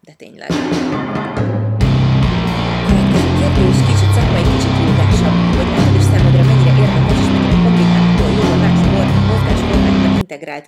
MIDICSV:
0, 0, Header, 1, 4, 480
1, 0, Start_track
1, 0, Key_signature, -3, "minor"
1, 0, Tempo, 660793
1, 1310, Time_signature, 4, 2, 24, 8
1, 7419, End_track
2, 0, Start_track
2, 0, Title_t, "Distorted electric guitar"
2, 0, Program_c, 0, 30
2, 1310, Note_on_c, 0, 36, 109
2, 1315, Note_on_c, 0, 43, 99
2, 1315, Note_on_c, 0, 48, 118
2, 1606, Note_off_c, 0, 36, 0
2, 1608, Note_off_c, 0, 43, 0
2, 1608, Note_off_c, 0, 48, 0
2, 1617, Note_on_c, 0, 46, 86
2, 1625, Note_on_c, 0, 53, 86
2, 1625, Note_on_c, 0, 58, 95
2, 2087, Note_off_c, 0, 46, 0
2, 2091, Note_off_c, 0, 53, 0
2, 2091, Note_off_c, 0, 58, 0
2, 2102, Note_on_c, 0, 36, 102
2, 2106, Note_on_c, 0, 43, 99
2, 2111, Note_on_c, 0, 48, 108
2, 2269, Note_off_c, 0, 36, 0
2, 2271, Note_off_c, 0, 43, 0
2, 2274, Note_off_c, 0, 48, 0
2, 2280, Note_on_c, 0, 41, 102
2, 2283, Note_on_c, 0, 48, 98
2, 2291, Note_on_c, 0, 53, 100
2, 2571, Note_off_c, 0, 41, 0
2, 2572, Note_off_c, 0, 48, 0
2, 2576, Note_off_c, 0, 53, 0
2, 2579, Note_on_c, 0, 36, 91
2, 2584, Note_on_c, 0, 43, 93
2, 2588, Note_on_c, 0, 48, 90
2, 2743, Note_off_c, 0, 36, 0
2, 2750, Note_off_c, 0, 43, 0
2, 2752, Note_off_c, 0, 48, 0
2, 2752, Note_on_c, 0, 36, 61
2, 2758, Note_on_c, 0, 43, 76
2, 2995, Note_off_c, 0, 36, 0
2, 2998, Note_off_c, 0, 43, 0
2, 3057, Note_on_c, 0, 39, 84
2, 3061, Note_on_c, 0, 46, 104
2, 3063, Note_on_c, 0, 51, 107
2, 3227, Note_off_c, 0, 39, 0
2, 3229, Note_off_c, 0, 46, 0
2, 3230, Note_off_c, 0, 51, 0
2, 3231, Note_on_c, 0, 36, 95
2, 3236, Note_on_c, 0, 43, 111
2, 3241, Note_on_c, 0, 48, 126
2, 3525, Note_off_c, 0, 36, 0
2, 3527, Note_off_c, 0, 43, 0
2, 3532, Note_off_c, 0, 48, 0
2, 3533, Note_on_c, 0, 36, 61
2, 3536, Note_on_c, 0, 43, 75
2, 3675, Note_off_c, 0, 36, 0
2, 3676, Note_off_c, 0, 43, 0
2, 3704, Note_on_c, 0, 46, 100
2, 3708, Note_on_c, 0, 53, 97
2, 3712, Note_on_c, 0, 58, 118
2, 4000, Note_off_c, 0, 46, 0
2, 4006, Note_off_c, 0, 53, 0
2, 4007, Note_off_c, 0, 58, 0
2, 4009, Note_on_c, 0, 46, 95
2, 4015, Note_on_c, 0, 53, 98
2, 4018, Note_on_c, 0, 58, 118
2, 4183, Note_off_c, 0, 46, 0
2, 4186, Note_off_c, 0, 53, 0
2, 4188, Note_off_c, 0, 58, 0
2, 4191, Note_on_c, 0, 36, 68
2, 4192, Note_on_c, 0, 43, 71
2, 4435, Note_off_c, 0, 36, 0
2, 4436, Note_off_c, 0, 43, 0
2, 4495, Note_on_c, 0, 36, 97
2, 4499, Note_on_c, 0, 43, 113
2, 4500, Note_on_c, 0, 48, 97
2, 4966, Note_off_c, 0, 36, 0
2, 4968, Note_off_c, 0, 43, 0
2, 4969, Note_off_c, 0, 48, 0
2, 4984, Note_on_c, 0, 36, 69
2, 4985, Note_on_c, 0, 43, 74
2, 5121, Note_off_c, 0, 36, 0
2, 5121, Note_off_c, 0, 43, 0
2, 5155, Note_on_c, 0, 36, 114
2, 5160, Note_on_c, 0, 43, 106
2, 5163, Note_on_c, 0, 48, 121
2, 5448, Note_off_c, 0, 36, 0
2, 5451, Note_off_c, 0, 43, 0
2, 5453, Note_off_c, 0, 48, 0
2, 5456, Note_on_c, 0, 46, 89
2, 5466, Note_on_c, 0, 53, 98
2, 5467, Note_on_c, 0, 58, 102
2, 5927, Note_off_c, 0, 46, 0
2, 5930, Note_off_c, 0, 53, 0
2, 5932, Note_off_c, 0, 58, 0
2, 5932, Note_on_c, 0, 36, 94
2, 5932, Note_on_c, 0, 43, 98
2, 5939, Note_on_c, 0, 48, 95
2, 6104, Note_off_c, 0, 36, 0
2, 6104, Note_off_c, 0, 43, 0
2, 6107, Note_off_c, 0, 48, 0
2, 6113, Note_on_c, 0, 41, 101
2, 6118, Note_on_c, 0, 48, 92
2, 6125, Note_on_c, 0, 53, 110
2, 6407, Note_off_c, 0, 41, 0
2, 6409, Note_off_c, 0, 48, 0
2, 6413, Note_off_c, 0, 53, 0
2, 6416, Note_on_c, 0, 36, 91
2, 6422, Note_on_c, 0, 43, 95
2, 6425, Note_on_c, 0, 48, 112
2, 6585, Note_off_c, 0, 36, 0
2, 6588, Note_off_c, 0, 43, 0
2, 6590, Note_off_c, 0, 48, 0
2, 6596, Note_on_c, 0, 36, 62
2, 6599, Note_on_c, 0, 43, 69
2, 6836, Note_off_c, 0, 36, 0
2, 6837, Note_off_c, 0, 43, 0
2, 6889, Note_on_c, 0, 39, 93
2, 6896, Note_on_c, 0, 46, 98
2, 6901, Note_on_c, 0, 51, 100
2, 7061, Note_off_c, 0, 39, 0
2, 7064, Note_off_c, 0, 46, 0
2, 7067, Note_off_c, 0, 51, 0
2, 7069, Note_on_c, 0, 36, 104
2, 7074, Note_on_c, 0, 43, 124
2, 7077, Note_on_c, 0, 48, 107
2, 7363, Note_off_c, 0, 36, 0
2, 7366, Note_off_c, 0, 43, 0
2, 7367, Note_off_c, 0, 48, 0
2, 7380, Note_on_c, 0, 36, 63
2, 7381, Note_on_c, 0, 43, 73
2, 7419, Note_off_c, 0, 36, 0
2, 7419, Note_off_c, 0, 43, 0
2, 7419, End_track
3, 0, Start_track
3, 0, Title_t, "Fingered electric bass"
3, 0, Program_c, 1, 33
3, 1314, Note_on_c, 1, 24, 86
3, 1596, Note_off_c, 1, 24, 0
3, 1619, Note_on_c, 1, 34, 99
3, 2068, Note_off_c, 1, 34, 0
3, 2104, Note_on_c, 1, 24, 93
3, 2263, Note_off_c, 1, 24, 0
3, 2279, Note_on_c, 1, 29, 111
3, 2558, Note_off_c, 1, 29, 0
3, 2584, Note_on_c, 1, 24, 96
3, 2743, Note_off_c, 1, 24, 0
3, 2758, Note_on_c, 1, 24, 77
3, 3038, Note_off_c, 1, 24, 0
3, 3062, Note_on_c, 1, 27, 99
3, 3222, Note_off_c, 1, 27, 0
3, 3235, Note_on_c, 1, 24, 88
3, 3517, Note_off_c, 1, 24, 0
3, 3539, Note_on_c, 1, 24, 90
3, 3701, Note_off_c, 1, 24, 0
3, 3719, Note_on_c, 1, 34, 91
3, 3999, Note_off_c, 1, 34, 0
3, 4020, Note_on_c, 1, 34, 95
3, 4182, Note_off_c, 1, 34, 0
3, 4197, Note_on_c, 1, 24, 83
3, 4478, Note_off_c, 1, 24, 0
3, 4498, Note_on_c, 1, 24, 95
3, 4948, Note_off_c, 1, 24, 0
3, 4981, Note_on_c, 1, 24, 87
3, 5142, Note_off_c, 1, 24, 0
3, 5152, Note_on_c, 1, 24, 95
3, 5435, Note_off_c, 1, 24, 0
3, 5462, Note_on_c, 1, 34, 104
3, 5909, Note_off_c, 1, 34, 0
3, 5941, Note_on_c, 1, 24, 90
3, 6101, Note_off_c, 1, 24, 0
3, 6117, Note_on_c, 1, 29, 111
3, 6397, Note_off_c, 1, 29, 0
3, 6420, Note_on_c, 1, 24, 98
3, 6580, Note_off_c, 1, 24, 0
3, 6585, Note_on_c, 1, 24, 79
3, 6869, Note_off_c, 1, 24, 0
3, 6897, Note_on_c, 1, 27, 106
3, 7058, Note_off_c, 1, 27, 0
3, 7073, Note_on_c, 1, 24, 82
3, 7353, Note_off_c, 1, 24, 0
3, 7371, Note_on_c, 1, 24, 82
3, 7419, Note_off_c, 1, 24, 0
3, 7419, End_track
4, 0, Start_track
4, 0, Title_t, "Drums"
4, 361, Note_on_c, 9, 38, 70
4, 434, Note_off_c, 9, 38, 0
4, 519, Note_on_c, 9, 38, 72
4, 592, Note_off_c, 9, 38, 0
4, 671, Note_on_c, 9, 48, 76
4, 744, Note_off_c, 9, 48, 0
4, 838, Note_on_c, 9, 48, 86
4, 911, Note_off_c, 9, 48, 0
4, 993, Note_on_c, 9, 47, 102
4, 1066, Note_off_c, 9, 47, 0
4, 1314, Note_on_c, 9, 36, 115
4, 1314, Note_on_c, 9, 49, 85
4, 1386, Note_off_c, 9, 36, 0
4, 1386, Note_off_c, 9, 49, 0
4, 1618, Note_on_c, 9, 36, 106
4, 1618, Note_on_c, 9, 49, 58
4, 1691, Note_off_c, 9, 36, 0
4, 1691, Note_off_c, 9, 49, 0
4, 1795, Note_on_c, 9, 49, 82
4, 1867, Note_off_c, 9, 49, 0
4, 2101, Note_on_c, 9, 36, 115
4, 2103, Note_on_c, 9, 49, 67
4, 2174, Note_off_c, 9, 36, 0
4, 2175, Note_off_c, 9, 49, 0
4, 2278, Note_on_c, 9, 49, 94
4, 2285, Note_on_c, 9, 38, 116
4, 2351, Note_off_c, 9, 49, 0
4, 2357, Note_off_c, 9, 38, 0
4, 2580, Note_on_c, 9, 49, 58
4, 2582, Note_on_c, 9, 36, 111
4, 2653, Note_off_c, 9, 49, 0
4, 2655, Note_off_c, 9, 36, 0
4, 2676, Note_on_c, 9, 38, 32
4, 2749, Note_off_c, 9, 38, 0
4, 2756, Note_on_c, 9, 49, 90
4, 2828, Note_off_c, 9, 49, 0
4, 3059, Note_on_c, 9, 49, 60
4, 3060, Note_on_c, 9, 36, 94
4, 3132, Note_off_c, 9, 49, 0
4, 3133, Note_off_c, 9, 36, 0
4, 3230, Note_on_c, 9, 49, 98
4, 3235, Note_on_c, 9, 36, 117
4, 3302, Note_off_c, 9, 49, 0
4, 3308, Note_off_c, 9, 36, 0
4, 3540, Note_on_c, 9, 49, 62
4, 3613, Note_off_c, 9, 49, 0
4, 3714, Note_on_c, 9, 49, 79
4, 3715, Note_on_c, 9, 36, 113
4, 3787, Note_off_c, 9, 49, 0
4, 3788, Note_off_c, 9, 36, 0
4, 4018, Note_on_c, 9, 49, 62
4, 4019, Note_on_c, 9, 36, 109
4, 4091, Note_off_c, 9, 49, 0
4, 4092, Note_off_c, 9, 36, 0
4, 4189, Note_on_c, 9, 49, 87
4, 4196, Note_on_c, 9, 38, 127
4, 4262, Note_off_c, 9, 49, 0
4, 4268, Note_off_c, 9, 38, 0
4, 4493, Note_on_c, 9, 49, 61
4, 4498, Note_on_c, 9, 36, 103
4, 4566, Note_off_c, 9, 49, 0
4, 4570, Note_off_c, 9, 36, 0
4, 4670, Note_on_c, 9, 49, 83
4, 4743, Note_off_c, 9, 49, 0
4, 4978, Note_on_c, 9, 49, 57
4, 5051, Note_off_c, 9, 49, 0
4, 5151, Note_on_c, 9, 49, 77
4, 5154, Note_on_c, 9, 36, 109
4, 5224, Note_off_c, 9, 49, 0
4, 5226, Note_off_c, 9, 36, 0
4, 5460, Note_on_c, 9, 36, 99
4, 5464, Note_on_c, 9, 49, 61
4, 5532, Note_off_c, 9, 36, 0
4, 5537, Note_off_c, 9, 49, 0
4, 5639, Note_on_c, 9, 49, 85
4, 5711, Note_off_c, 9, 49, 0
4, 5941, Note_on_c, 9, 36, 114
4, 5945, Note_on_c, 9, 49, 108
4, 6014, Note_off_c, 9, 36, 0
4, 6018, Note_off_c, 9, 49, 0
4, 6115, Note_on_c, 9, 49, 88
4, 6121, Note_on_c, 9, 38, 115
4, 6187, Note_off_c, 9, 49, 0
4, 6194, Note_off_c, 9, 38, 0
4, 6419, Note_on_c, 9, 49, 63
4, 6420, Note_on_c, 9, 36, 100
4, 6492, Note_off_c, 9, 36, 0
4, 6492, Note_off_c, 9, 49, 0
4, 6597, Note_on_c, 9, 49, 86
4, 6669, Note_off_c, 9, 49, 0
4, 6898, Note_on_c, 9, 36, 97
4, 6900, Note_on_c, 9, 49, 64
4, 6971, Note_off_c, 9, 36, 0
4, 6973, Note_off_c, 9, 49, 0
4, 7072, Note_on_c, 9, 36, 117
4, 7073, Note_on_c, 9, 49, 97
4, 7144, Note_off_c, 9, 36, 0
4, 7146, Note_off_c, 9, 49, 0
4, 7378, Note_on_c, 9, 49, 59
4, 7419, Note_off_c, 9, 49, 0
4, 7419, End_track
0, 0, End_of_file